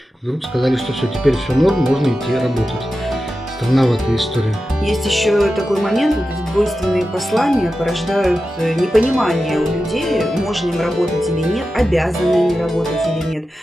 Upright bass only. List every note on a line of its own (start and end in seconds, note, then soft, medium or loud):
0.43 0.98 G1 medium
1.14 1.45 G1 medium
1.50 1.80 F#1 medium
1.86 2.40 E1 medium
2.57 3.11 B1 medium
3.28 3.82 G1 medium
3.99 4.53 D2 medium
4.69 5.24 D2 medium
5.40 5.94 D2 medium
6.11 6.66 C2 medium
6.82 7.37 G2 medium
7.53 8.07 G1 medium
8.24 8.78 D2 medium
8.95 9.49 D2 medium
9.66 10.20 A1 medium
10.37 10.91 G1 medium
11.08 11.62 D2 medium
11.78 12.33 D2 medium
12.49 13.04 A1 medium
13.20 13.33 D2 medium